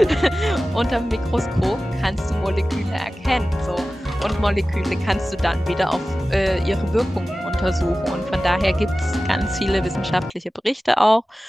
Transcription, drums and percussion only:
0.04 kick, closed hi-hat
0.18 closed hi-hat
0.31 closed hi-hat
0.45 closed hi-hat
0.57 snare, clap
0.72 closed hi-hat
0.84 kick, open hi-hat
0.98 closed hi-hat
1.11 kick, closed hi-hat
1.25 closed hi-hat
1.38 closed hi-hat
1.51 closed hi-hat
1.64 snare, clap
1.79 closed hi-hat
1.91 open hi-hat
2.05 kick, closed hi-hat
2.18 kick, closed hi-hat
2.32 closed hi-hat
2.46 closed hi-hat
2.59 closed hi-hat
2.71 snare, clap
2.86 closed hi-hat
2.98 closed hi-hat
3.12 closed hi-hat
3.25 kick, closed hi-hat
3.40 closed hi-hat
3.52 kick, closed hi-hat
3.66 closed hi-hat
3.78 snare, clap
3.93 closed hi-hat
4.05 kick, open hi-hat
4.19 closed hi-hat
4.32 kick, closed hi-hat
4.46 closed hi-hat
4.59 closed hi-hat
4.73 closed hi-hat
4.85 snare, clap
5.00 closed hi-hat
5.12 kick, closed hi-hat
5.26 closed hi-hat
5.39 kick, closed hi-hat
5.53 closed hi-hat
5.66 closed hi-hat
5.80 closed hi-hat
5.92 snare, clap
6.07 closed hi-hat
6.19 open hi-hat
6.33 kick, closed hi-hat
6.46 kick, closed hi-hat
6.60 closed hi-hat
6.74 closed hi-hat
6.87 closed hi-hat
6.99 snare, clap
7.14 closed hi-hat
7.27 closed hi-hat
7.41 closed hi-hat
7.53 kick, closed hi-hat
7.68 closed hi-hat
7.81 kick, closed hi-hat
7.94 closed hi-hat
8.07 snare, clap
8.22 closed hi-hat
8.34 kick, open hi-hat
8.48 closed hi-hat
8.61 kick, closed hi-hat
8.75 closed hi-hat
8.88 closed hi-hat
9.02 closed hi-hat
9.14 snare, clap
9.29 closed hi-hat
9.41 kick, open hi-hat
9.56 closed hi-hat
9.68 kick, snare
9.83 snare
9.95 high tom
10.09 high tom
10.22 mid tom

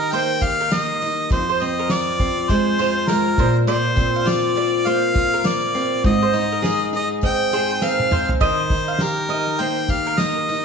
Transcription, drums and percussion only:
0.01 shaker
0.10 tambourine, shaker
0.41 kick, tambourine, shaker
0.60 shaker
0.71 snare, tambourine, shaker
1.01 tambourine, shaker
1.29 kick, tambourine, shaker
1.60 tambourine, shaker
1.78 shaker
1.90 snare, tambourine, shaker
2.19 kick, tambourine, shaker
2.38 snare, shaker
2.49 kick, tambourine, shaker
2.78 tambourine, shaker
3.07 snare, tambourine, shaker
3.38 kick, tambourine, shaker
3.55 shaker
3.67 tambourine, shaker
3.97 kick, tambourine, shaker
4.27 snare, tambourine, shaker
4.56 shaker
4.74 shaker
4.85 tambourine, shaker
5.15 kick, tambourine, shaker
5.44 snare, tambourine, shaker
5.75 tambourine, shaker
6.04 kick, tambourine, shaker
6.33 tambourine, shaker
6.64 snare, tambourine, shaker
6.93 tambourine, shaker
7.21 kick, tambourine, shaker
7.52 tambourine, shaker
7.71 shaker
7.82 snare, tambourine
8.00 high tom
8.12 mid tom, tambourine
8.29 floor tom
8.40 kick, shaker
8.70 kick, tambourine, shaker
8.99 snare, tambourine, shaker
9.29 shaker
9.47 snare, shaker
9.58 tambourine, shaker
9.89 kick, tambourine, shaker
10.17 snare, tambourine, shaker
10.48 tambourine, shaker

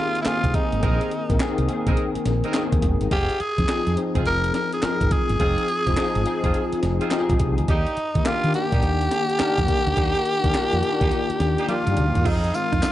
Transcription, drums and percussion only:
0.15 closed hi-hat
0.26 snare, clap, closed hi-hat
0.44 kick, closed hi-hat
0.54 kick, closed hi-hat
0.72 closed hi-hat
0.83 kick, closed hi-hat
1.01 closed hi-hat
1.11 closed hi-hat
1.30 kick, closed hi-hat
1.40 snare, clap, closed hi-hat
1.58 closed hi-hat
1.69 closed hi-hat
1.87 kick, closed hi-hat
1.97 closed hi-hat
2.15 closed hi-hat
2.25 snare, closed hi-hat
2.44 closed hi-hat
2.54 snare, clap, closed hi-hat
2.72 kick, closed hi-hat
2.82 kick, closed hi-hat
3.01 closed hi-hat
3.11 kick, closed hi-hat
3.30 closed hi-hat
3.40 closed hi-hat
3.58 kick, closed hi-hat
3.69 snare, clap, closed hi-hat
3.87 closed hi-hat
3.97 closed hi-hat
4.15 kick, closed hi-hat
4.26 closed hi-hat
4.44 closed hi-hat
4.54 snare, closed hi-hat
4.72 closed hi-hat
4.83 snare, clap, closed hi-hat
5.01 kick, closed hi-hat
5.11 kick, closed hi-hat
5.29 closed hi-hat
5.40 kick, closed hi-hat
5.58 closed hi-hat
5.68 closed hi-hat
5.87 kick, closed hi-hat
5.97 snare, clap, closed hi-hat
6.15 closed hi-hat
6.26 closed hi-hat
6.44 kick, closed hi-hat
6.54 closed hi-hat
6.73 closed hi-hat
6.83 snare, closed hi-hat
7.01 closed hi-hat
7.11 snare, clap, closed hi-hat
7.30 kick, closed hi-hat
7.39 kick, closed hi-hat
7.58 closed hi-hat
7.68 kick, closed hi-hat
7.87 closed hi-hat
7.97 closed hi-hat
8.15 kick, closed hi-hat
8.25 snare, clap, closed hi-hat
8.44 closed hi-hat
8.54 closed hi-hat
8.72 kick, closed hi-hat
8.83 closed hi-hat
9.01 closed hi-hat
9.11 snare, closed hi-hat
9.30 closed hi-hat
9.40 snare, clap, closed hi-hat
9.58 kick, closed hi-hat
9.68 kick, closed hi-hat
9.87 closed hi-hat
9.97 kick, closed hi-hat
10.15 closed hi-hat
10.26 closed hi-hat
10.44 kick, closed hi-hat
10.54 snare, clap, closed hi-hat
10.72 closed hi-hat
10.83 closed hi-hat
11.01 kick, closed hi-hat
11.11 closed hi-hat
11.30 closed hi-hat
11.40 snare, closed hi-hat
11.58 closed hi-hat
11.69 closed hi-hat, high tom
11.87 closed hi-hat, mid tom
11.97 closed hi-hat, mid tom
12.15 closed hi-hat, floor tom
12.26 kick, closed hi-hat, crash
12.44 closed hi-hat
12.54 closed hi-hat, tambourine
12.73 kick, closed hi-hat
12.83 snare, clap, closed hi-hat, tambourine

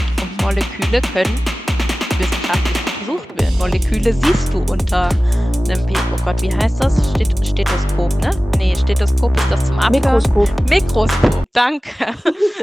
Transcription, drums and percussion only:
0.18 snare, closed hi-hat
0.39 kick, snare, closed hi-hat
0.51 closed hi-hat
0.61 snare, closed hi-hat
0.82 kick, snare, closed hi-hat
1.03 snare, closed hi-hat
1.25 kick, snare, closed hi-hat
1.37 closed hi-hat
1.46 snare, closed hi-hat
1.68 kick, snare, closed hi-hat
1.79 snare
1.89 snare, closed hi-hat
2.01 snare
2.11 kick, snare, closed hi-hat
2.23 snare, closed hi-hat
2.32 snare, closed hi-hat
2.44 snare
2.53 kick, snare, closed hi-hat
2.65 snare
2.75 snare, closed hi-hat
2.87 snare
3.08 high tom
3.18 mid tom
3.30 mid tom
3.39 kick, closed hi-hat, crash
3.61 closed hi-hat
3.72 kick
3.82 closed hi-hat
3.94 closed hi-hat
4.03 closed hi-hat
4.25 clap, closed hi-hat
4.46 closed hi-hat
4.68 closed hi-hat
4.79 kick, closed hi-hat
4.89 closed hi-hat
5.11 kick, closed hi-hat
5.32 closed hi-hat
5.54 closed hi-hat
5.65 closed hi-hat
5.75 closed hi-hat
5.96 clap, closed hi-hat
6.18 closed hi-hat
6.39 closed hi-hat
6.51 closed hi-hat
6.61 kick, closed hi-hat
6.82 kick, closed hi-hat
7.04 closed hi-hat
7.15 kick
7.25 closed hi-hat
7.37 closed hi-hat
7.46 closed hi-hat
7.68 clap, closed hi-hat
7.89 closed hi-hat
8.11 closed hi-hat
8.22 kick, closed hi-hat
8.32 closed hi-hat
8.53 kick, closed hi-hat
8.75 closed hi-hat
8.96 closed hi-hat
9.08 closed hi-hat
9.18 closed hi-hat
9.39 clap, closed hi-hat
9.60 closed hi-hat
9.82 closed hi-hat
9.94 closed hi-hat
10.03 kick, closed hi-hat
10.25 kick, closed hi-hat
10.46 closed hi-hat
10.58 kick
10.68 closed hi-hat
10.79 closed hi-hat
10.89 closed hi-hat
11.11 clap, closed hi-hat
11.32 closed hi-hat

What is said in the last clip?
Und Moleküle können wissenschaftlich untersucht werden. Moleküle siehst du unter einem, oh Gott, wie heißt das? Stet Stethoskop, ne? Nee, Stethoskop ist das zum Abhören. Mikroskop. Mikroskop, danke.